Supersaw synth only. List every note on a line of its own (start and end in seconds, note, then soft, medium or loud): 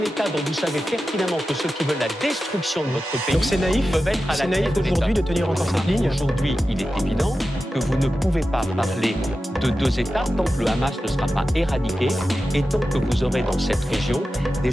0.05 1.67 G3 medium
0.05 1.67 E4 medium
0.05 3.29 B4 medium
1.69 3.30 F#3 medium
1.69 3.30 D4 medium
3.32 14.71 F#3 medium
3.32 14.71 C#4 medium
3.32 6.58 A4 medium
6.59 9.84 E4 medium
9.85 13.11 A4 medium
13.12 14.71 B4 medium